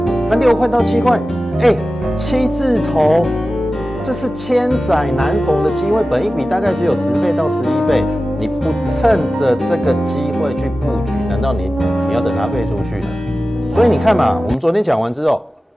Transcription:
0.00 1.48 C4 soft
0.00 0.30 F4 medium
0.05 0.75 A#1 medium
0.05 1.01 A#2 soft
0.05 0.54 G#3 soft
0.05 0.54 D4 soft
0.05 1.49 G4 soft
0.05 0.55 G4 medium
0.05 1.51 D5 soft
0.31 0.76 D#4 medium
0.79 1.01 F2 medium
0.79 1.24 G#3 medium
0.79 1.06 D4 medium
0.79 1.24 D4 medium
0.79 1.24 G4 medium
1.03 1.26 F2 medium
1.03 1.50 F2 medium
1.03 1.77 C4 medium
1.28 1.51 F2 medium
1.28 1.73 G3 medium
1.28 1.73 F4 medium
1.52 2.03 D#2 medium
1.52 2.01 F4 soft
1.52 2.01 G4 soft
1.52 2.02 D#5 soft
1.78 2.71 F#3 medium
1.78 2.71 C4 medium
2.00 2.70 A1 medium
2.00 2.97 A2 soft
2.00 3.92 F#4 soft
2.00 3.93 C5 soft
2.04 3.94 D#5 medium
2.27 3.02 D4 medium
2.75 2.97 A1 medium
2.75 3.20 F#3 medium
2.75 3.20 C4 medium
2.75 3.20 D#4 soft
2.99 3.21 A1 medium
2.99 3.94 A2 medium
2.99 3.51 F#4 medium
3.24 3.97 A1 medium
3.24 3.68 F#3 medium
3.24 3.69 C4 soft
3.24 3.69 D#4 medium
3.50 3.73 A4 medium
3.72 4.66 F3 soft
3.72 4.66 A#3 medium
3.72 4.66 D4 medium
3.72 3.96 G4 medium
3.94 4.66 G1 medium
3.94 4.92 G2 soft
3.94 5.87 D4 soft
3.94 5.88 G4 soft
3.94 5.89 A#4 soft
4.00 5.90 F5 soft
4.23 4.98 D4 medium
4.70 4.93 D2 medium
4.70 5.15 F3 medium
4.70 5.15 A#3 medium
4.70 5.15 D4 medium
4.94 5.17 D2 medium
4.94 5.90 D3 medium
4.94 5.47 F4 medium
5.19 5.92 D2 medium
5.19 5.64 F3 medium
5.19 5.64 A#3 medium
5.19 5.64 D4 medium
5.46 5.72 G4 loud
5.68 6.61 D#3 soft
5.68 6.62 A#3 soft
5.68 6.62 D4 medium
5.68 5.94 F4 medium
5.90 6.62 C2 medium
5.90 6.88 C3 soft
5.90 7.83 C4 soft
5.90 7.85 A#4 soft
5.96 7.86 D5 soft
6.18 6.87 A#3 medium
6.65 6.88 G2 medium
6.65 7.11 D#3 medium
6.65 7.11 A#3 medium
6.65 7.11 D4 medium
6.90 7.13 G2 medium
6.90 7.86 G2 soft
6.90 7.42 D4 medium
7.14 7.89 G2 medium
7.14 7.59 D#3 medium
7.14 7.59 A#3 medium
7.14 7.60 D4 medium
7.40 7.63 F4 loud
7.63 8.57 F3 medium
7.63 8.57 A#3 soft
7.63 8.58 C4 medium
7.63 8.22 D#4 loud
7.85 8.57 G#1 medium
7.85 8.83 G#2 soft
7.85 8.81 C4 soft
7.85 8.83 G#4 soft
7.89 8.84 A#4 soft
7.89 8.85 F5 soft
8.20 8.38 C4 medium
8.37 8.62 D4 medium
8.61 8.84 D#2 medium
8.61 9.06 D#3 medium
8.61 9.06 A#3 medium
8.61 9.59 C4 medium
8.61 9.07 D4 medium
8.83 9.08 C2 medium
8.83 9.81 C3 soft
8.83 9.80 C4 soft
8.87 9.82 A#4 soft
8.87 9.83 D5 medium
9.10 9.79 G2 medium
9.10 9.55 D#3 medium
9.10 9.56 A#3 soft
9.10 9.56 D4 medium
9.34 9.80 A#5 soft
9.59 10.31 G#3 medium
9.59 10.78 C4 medium
9.59 10.31 D#4 soft
9.59 10.31 G4 medium
9.81 10.53 F2 medium
9.81 10.79 F3 soft
9.81 11.74 D#4 soft
9.81 11.75 G4 soft
9.87 11.77 F5 medium
10.33 10.81 G#3 soft
10.33 10.81 D#4 soft
10.33 10.82 G4 medium
10.57 10.80 C2 medium
10.81 11.27 C2 medium
10.81 11.77 C3 medium
10.81 11.11 A#3 medium
11.07 11.76 G#3 medium
11.07 11.57 G#3 medium
11.07 11.76 D#4 medium
11.07 11.76 G4 medium
11.30 11.76 C2 medium
11.58 12.99 C#4 loud
11.77 12.49 F2 medium
11.77 12.75 D#3 soft
11.77 12.25 G3 medium
11.77 12.25 A#3 medium
11.77 13.70 C#4 soft
11.77 13.71 G4 soft
11.77 13.72 A#4 soft
11.81 12.25 D#4 soft
11.81 13.73 D#5 soft
12.28 12.77 G3 soft
12.28 12.77 A#3 medium
12.28 12.77 D#4 medium
12.53 12.76 A#1 medium
12.77 13.23 A#1 medium
12.77 13.73 D#3 medium
13.02 13.71 G3 medium
13.02 13.71 A#3 medium
13.02 13.71 D#4 medium
13.27 13.72 A#1 medium
13.53 14.54 B3 medium
13.72 14.44 F2 medium
13.72 14.54 F2 soft
13.72 14.44 D#3 medium
13.72 14.45 A3 soft
13.72 14.54 C#4 soft
13.72 14.45 C#4 medium
13.72 14.54 F4 soft
13.72 14.54 A5 soft
13.78 14.54 D#5 soft
14.49 14.54 C#2 medium
14.49 14.54 D#3 medium
14.49 14.54 A3 medium
14.49 14.54 C#4 medium

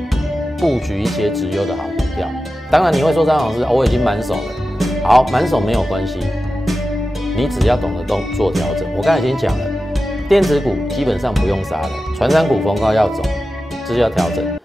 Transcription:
0.00 0.12 B3 medium
0.11 0.78 D2 medium
0.11 0.59 D4 medium
0.11 kick medium
0.11 floor tom medium
0.58 1.05 F#4 medium
0.82 1.49 D2 medium
0.82 floor tom medium
1.05 1.52 D4 medium
1.05 snare loud
1.52 1.97 E2 medium
1.52 1.99 E4 medium
1.99 3.82 D2 medium
1.99 2.44 C4 medium
1.99 kick medium
1.99 floor tom medium
2.45 2.92 C4 medium
2.69 floor tom medium
2.92 3.39 D4 medium
2.92 snare loud
3.39 3.85 B3 medium
3.63 floor tom soft
3.86 4.53 G1 medium
3.86 4.33 D4 medium
3.86 kick medium
3.86 floor tom medium
4.33 4.80 F#4 medium
4.57 5.24 G1 medium
4.57 floor tom medium
4.80 5.27 D4 medium
4.80 snare loud
5.27 6.17 F#1 medium
5.27 5.74 E4 medium
5.74 6.20 D4 medium
5.74 kick medium
5.74 floor tom medium
6.21 7.57 G1 medium
6.21 6.67 C#4 medium
6.44 floor tom medium
6.67 7.15 D4 medium
6.67 snare loud
7.15 7.61 B3 medium
7.38 floor tom medium
7.61 8.28 G1 medium
7.61 8.08 D4 medium
7.61 kick medium
7.61 floor tom loud
8.08 8.55 F#4 medium
8.32 8.99 G1 medium
8.32 floor tom medium
8.55 9.02 D4 medium
8.55 snare loud
9.02 9.47 A1 medium
9.02 9.49 E4 medium
9.49 11.33 G1 loud
9.49 9.95 D4 medium
9.49 kick medium
9.49 floor tom medium
9.96 10.43 C#4 medium
9.96 kick medium
10.19 floor tom medium
10.42 10.89 D4 medium
10.42 snare loud
10.90 11.36 B3 medium
11.13 floor tom medium
11.36 12.03 D2 medium
11.36 11.83 C#4 medium
11.36 kick loud
11.36 floor tom loud
11.83 12.30 F#4 medium
12.06 12.73 D2 medium
12.06 floor tom medium
12.29 12.77 D4 medium
12.29 snare loud
12.76 13.67 C#2 medium
12.76 13.24 E4 medium
12.76 floor tom soft
13.24 13.70 C#4 medium
13.24 kick medium
13.24 floor tom medium
13.70 14.58 D2 medium
13.70 14.17 C#4 medium
13.94 floor tom medium
14.18 14.58 D4 medium
14.18 snare loud

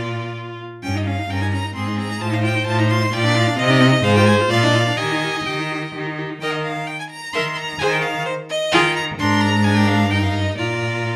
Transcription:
0.00 0.63 A#2 medium
0.00 0.58 F4 medium
0.00 0.61 F4 medium
0.00 0.34 D5 loud
0.83 1.25 G2 medium
0.83 0.96 C#4 medium
0.83 0.98 G5 loud
0.95 1.08 D#4 medium
0.95 1.06 D#5 medium
1.06 1.20 C#4 medium
1.06 1.31 F5 loud
1.18 1.30 D#4 medium
1.30 1.70 G2 medium
1.30 1.43 C#4 medium
1.30 1.73 A#4 medium
1.30 1.41 G5 loud
1.41 1.54 D#4 medium
1.41 1.46 G#5 loud
1.52 1.65 C#4 medium
1.52 1.75 A#5 loud
1.64 1.74 D#4 medium
1.75 2.16 G#2 medium
1.75 1.89 C4 medium
1.75 2.23 G#4 medium
1.75 1.98 C6 medium
1.87 1.99 D#4 medium
1.98 2.11 C4 medium
1.98 2.22 A#5 loud
2.09 2.20 D#4 medium
2.20 2.62 A2 medium
2.20 2.33 F4 medium
2.20 3.12 C5 loud
2.20 2.35 A5 loud
2.32 2.45 D#4 medium
2.32 2.43 F5 loud
2.43 2.56 F4 medium
2.43 2.66 G5 loud
2.55 2.66 D#4 medium
2.67 3.08 A2 loud
2.67 2.80 F4 medium
2.67 2.81 A5 loud
2.79 2.92 D#4 medium
2.79 2.89 A#5 loud
2.90 3.03 F4 medium
2.90 3.15 C6 loud
3.02 3.12 D#4 medium
3.13 3.53 A#2 loud
3.13 3.25 F4 medium
3.13 3.57 D5 loud
3.13 3.37 G5 loud
3.24 3.37 D4 medium
3.36 3.48 F4 medium
3.36 3.60 F5 loud
3.47 3.58 D4 medium
3.58 3.99 C3 loud
3.58 3.71 C4 medium
3.58 4.03 D#5 loud
3.58 3.72 D#5 loud
3.70 3.82 D#4 loud
3.70 3.83 D5 loud
3.81 3.94 C4 medium
3.81 4.05 D#5 loud
3.92 4.03 D#4 medium
4.03 4.46 G#2 loud
4.03 4.18 G#4 loud
4.03 4.52 C5 loud
4.03 4.15 F5 loud
4.16 4.30 F4 medium
4.16 4.26 G5 loud
4.26 4.42 G#4 medium
4.26 4.34 G#5 loud
4.40 4.51 F4 medium
4.50 4.93 A#2 loud
4.50 4.65 F4 medium
4.50 4.99 D5 loud
4.50 4.65 F5 loud
4.63 4.76 D4 medium
4.63 4.76 D#5 loud
4.74 4.89 F4 medium
4.74 4.99 F5 loud
4.87 4.99 D4 medium
4.97 5.41 D#3 loud
4.97 5.13 G4 medium
4.97 6.18 D#5 loud
4.97 5.47 G#5 loud
5.11 5.25 D#4 medium
5.24 5.38 G4 medium
5.36 5.47 D#4 medium
5.46 5.89 D#3 medium
5.46 5.61 G4 medium
5.46 5.94 G5 medium
5.59 5.73 D#4 medium
5.72 5.84 G4 medium
5.83 5.94 D#4 medium
5.95 6.37 D#3 medium
5.95 6.08 G4 medium
6.06 6.20 D#4 medium
6.18 6.32 G4 medium
6.30 6.42 D#4 medium
6.41 6.81 D#3 medium
6.41 6.64 A#4 medium
6.41 6.64 D#5 medium
6.41 6.55 G5 loud
6.53 6.62 D#5 medium
6.63 6.88 F5 loud
6.87 6.99 G5 loud
7.00 7.04 G#5 loud
7.10 7.35 A#5 loud
7.33 7.73 D#3 medium
7.33 7.56 A#4 medium
7.33 7.55 E5 medium
7.33 7.58 C6 loud
7.57 7.80 A#5 loud
7.79 8.19 D#3 loud
7.79 8.02 G#4 medium
7.79 8.03 C5 medium
7.79 7.94 G#5 loud
7.93 8.04 G5 loud
8.02 8.25 F5 loud
8.26 8.34 C5 loud
8.49 8.74 D#5 loud
8.72 9.11 D#3 loud
8.72 8.94 F4 loud
8.72 8.94 G#4 loud
8.72 8.95 G5 loud
8.96 9.04 A#5 loud
9.19 10.13 G#2 loud
9.19 9.62 D4 medium
9.19 9.62 A#4 loud
9.19 9.42 C6 loud
9.41 9.66 A#5 loud
9.64 10.14 D4 loud
9.64 10.10 A#4 loud
9.64 9.78 G#5 loud
9.77 9.89 G5 loud
9.88 10.12 F5 loud
10.11 10.58 G2 loud
10.11 10.60 D#4 medium
10.11 10.57 A#4 medium
10.11 10.25 G5 loud
10.23 10.35 F5 loud
10.34 10.57 D#5 loud
10.57 11.16 A#2 medium
10.57 11.16 F4 medium
10.57 11.16 A#4 medium
10.57 11.16 D5 loud

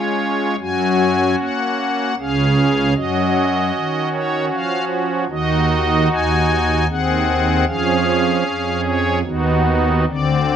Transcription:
0.00 0.57 G#3 medium
0.00 0.55 C#4 soft
0.00 0.55 F4 soft
0.00 0.56 C#5 medium
0.60 1.36 F#2 medium
0.60 1.36 F#3 medium
0.60 2.13 C#4 soft
0.60 2.13 F#4 soft
0.60 1.36 G#5 loud
1.39 2.15 A#3 medium
1.39 2.15 F#5 medium
2.18 2.94 C#2 medium
2.18 2.94 C#3 medium
2.18 2.94 C#4 soft
2.18 2.94 G#4 medium
2.18 2.94 F5 loud
2.96 3.71 F#2 medium
2.96 3.71 F#3 medium
2.96 5.25 C#4 medium
2.96 5.25 F#4 medium
2.96 4.09 D#5 loud
3.76 4.50 D#3 medium
4.13 4.46 C#5 medium
4.53 5.27 F3 medium
4.53 4.85 F5 loud
5.30 6.08 D#2 medium
5.30 6.08 D#3 medium
5.30 6.85 D#4 medium
5.30 6.85 F#4 medium
5.30 6.09 D#5 loud
6.12 6.87 D#2 medium
6.12 6.87 G#5 loud
6.89 7.65 D#2 medium
6.89 7.65 D#3 medium
6.89 7.65 C4 medium
6.89 7.65 G#4 medium
6.89 7.65 F#5 loud
7.66 8.44 F2 medium
7.66 8.43 F3 medium
7.66 9.21 C#4 medium
7.66 9.21 G#4 medium
7.66 8.81 F5 loud
8.47 9.23 F2 medium
8.86 9.19 C#5 loud
9.24 10.05 D#2 medium
9.24 10.05 D#3 medium
9.24 10.05 B3 medium
9.24 10.05 D#4 medium
9.24 10.05 F#4 loud
10.08 10.56 D2 medium
10.08 10.56 D3 medium
10.08 10.56 C4 medium
10.08 10.56 D5 loud

